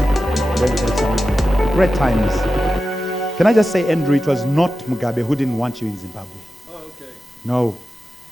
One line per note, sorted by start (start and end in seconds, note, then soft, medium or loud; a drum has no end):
0.00 0.25 G1 medium
0.00 1.55 G3 medium
0.00 1.55 B3 medium
0.00 1.55 D4 medium
0.00 1.59 B4 medium
0.00 1.59 D5 medium
0.00 1.59 B5 medium
0.16 0.90 G4 medium
0.16 closed hi-hat soft
0.26 0.65 D2 medium
0.36 closed hi-hat medium
0.57 closed hi-hat medium
0.67 1.27 G1 medium
0.67 closed hi-hat soft
0.77 closed hi-hat medium
0.88 closed hi-hat soft
0.98 1.51 A4 medium
0.98 closed hi-hat medium
1.18 closed hi-hat medium
1.28 1.57 G1 medium
1.28 kick soft
1.38 kick medium
1.38 closed hi-hat medium
1.59 2.77 F#1 medium
1.59 5.61 F#3 medium
1.59 5.61 F#4 medium
1.59 6.08 A4 medium
1.59 5.61 A4 medium
1.59 5.61 C#5 medium
1.65 5.61 C#5 medium
1.71 5.61 F#5 medium